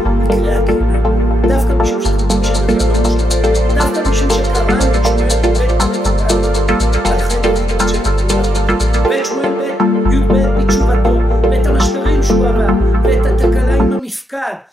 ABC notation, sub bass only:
X:1
M:4/4
L:1/8
Q:"Swing 16ths" 1/4=120
K:Gm
V:1 name="Sub bass" clef=bass
G,,,3 A,,,4 z | G,,,3 A,,,4 z | G,,,3 A,,,4 z | G,,,3 A,,, F,,,4 |
G,,,3 A,,, z4 | G,,,3 A,,,4 z | G,,,3 A,,,4 z |]